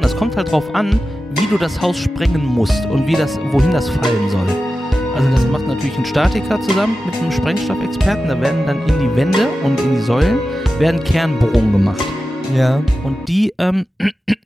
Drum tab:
HH |xxxxxx|xxxxxx|xxxxxx|xxxxxx|
SD |---r--|---r--|--rr--|---r--|
BD |o-o--o|o-o--o|o-o---|o-o--o|

HH |xxxxxx|
SD |---r--|
BD |o-o--o|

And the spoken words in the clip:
Das kommt halt drauf an, wie du das Haus sprengen musst und wie das, wohin das fallen soll. Also das Mhm. macht natürlich ein Statiker zusammen mit einem Sprengstoffexperten. Da werden dann in die Wände und in die Säulen werden Kernbohrungen gemacht. Ja, Und die, ähm,